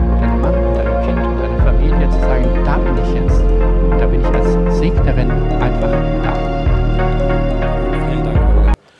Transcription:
Already playing: A#1 C#3 F3 G#3 A#3 F4 C5 C#5 G#5
0.10 A#3 F4 G#4 C#5
0.23 A#3 F4 C5 C#5 A#5
0.43 A#3 F4 G#4 C#5
0.53 A#3 F4 C5 C#5 G#5
0.74 A#3 F4 G#4 C#5 D#5
0.86 A#3 F4 C5 C#5 F5
1.06 A#3 F4 G#4 C#5
1.17 A#3 F4 C5 C#5 G#5
1.37 A#3 F4 G#4 C#5
1.59 F1 D#3 F3 A3 C4 D#4 A4 C5 F5
1.79 F3 C4 D#4 A4
1.92 F3 D#4 A4 C5 A5
2.12 F3 C4 D#4 A4 D#5
2.22 F3 D#4 A4 C5 D#5 F5
2.43 F3 C4 D#4 A4 C5
2.55 F3 D#4 A4 C5 D#5
2.75 F3 C4 D#4 A4
2.86 F3 D#4 A4 C5 F5
2.97 A4
3.06 F3 C4 D#4 A4
3.28 F1 F3 D#4 A4 C5 F5
3.39 A4
3.48 F3 C4 D#4 A4
3.61 F3 D#4 A4 C5 A5
3.81 F3 C4 D#4 A4
3.92 F3 D#4 A4 C5 F5
4.11 F3 C4 D#4 A4
4.24 F3 D#4 A4 C5 D#5
4.34 F3 D#4 A4 C5 F5
4.44 F3 C4 D#4 A4 C5 A5
4.66 F3 D#4 A4 C5 A5
4.75 F3 C4 D#4 A4
4.97 D#1 D#3 F#3 A#3 C#4 D#4 F#4 C#5 F5
5.17 D#3 C#4 F4 F#4
5.30 D#3 D#4 F#4 C#5 F#5
5.50 D#3 C#4 F4 F#4 D#5
5.60 D#3 D#4 F#4 C#5 D#5 F5
5.81 D#3 C#4 F4 F#4 C#5
5.93 D#3 D#4 F#4 C#5 D#5
6.13 D#3 C#4 F4 F#4
6.24 D#3 D#4 F#4 C#5 F5
6.35 F5
6.44 D#3 C#4 F4 F#4 F5
6.66 D#1 D#3 D#4 F#4 C#5 F5
6.86 D#3 C#4 F4 F#4
6.99 D#3 D#4 F#4 C#5 F#5
7.19 D#3 C#4 F4 F#4 C#5
7.30 D#3 D#4 F#4 C#5 F5
7.50 D#3 C#4 F4 F#4 D#5
7.62 D#3 D#4 F#4 C#5 D#5
7.82 D#3 C#4 F4 F#4
7.93 D#3 D#4 F#4 C#5 F5
8.13 D#3 C#4 F4 F#4
8.35 G#1 G#3 C#4 D#4 F#4 A#4 C#5 F#5
8.55 G#3 D#4 F#4 C#5
8.68 G#3 D#4 A#4 C#5 G#5

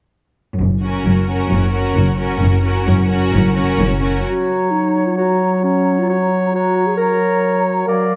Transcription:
0.60 F#1 F#2
0.82 C#4 F#4 A#4
1.05 F#1 F#2
1.27 C#4 F#4 A#4
1.50 F#1 F#2
1.72 C#4 F#4 A#4
1.96 F#1 F#2
2.17 C#4 F#4 A#4
2.42 F#1 F#2
2.64 C#4 F#4 A#4
2.87 F#1 F#2
3.09 C#4 F#4 A#4
3.33 F#1 F#2
3.54 C#4 F#4 A#4
3.79 F#1 F#2
4.01 C#4 F#4 A#4
4.25 F#3 F#4 C#5 A#5
4.71 D#4
5.06 F4
5.17 F#4 C#5 A#5
5.63 C#4 C#5 A#5
5.99 F4
6.09 F#4 C#5 A#5
6.53 F#4 C#5 A#5
6.87 G#4
6.97 A#4 C#5 A#5
7.87 F#3 A#4 D5 F5

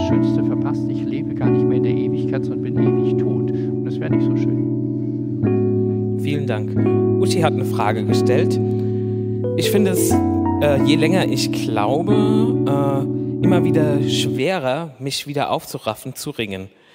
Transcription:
Already playing: F#2 A#3 C4 D4 E4 E5 A5
0.09 B2 A3 C#4 D4 E4
1.43 B2 A3 C#4 D4
1.47 F#4
2.76 B2 A3 C#4 D4
2.80 F4
2.86 F#4
4.09 B2 A3 C#4 D4 E4
5.43 A2 G#3 B3 C#4 F#4
6.76 A2 G#3 B3 C#4 E4
6.86 F#4
8.09 A2 G#3 B3 C#4 F#4
9.44 B4
9.64 A4
9.77 F#4
9.97 E4
10.10 F#2 A#3 C4 D4 E4 F#5
10.46 A#5
10.76 B2 A3 C#4 D4 E4
12.09 B2 A3 C#4 D4 F#4
13.43 B2 A3 C#4 D4
13.47 E4
13.53 F#4

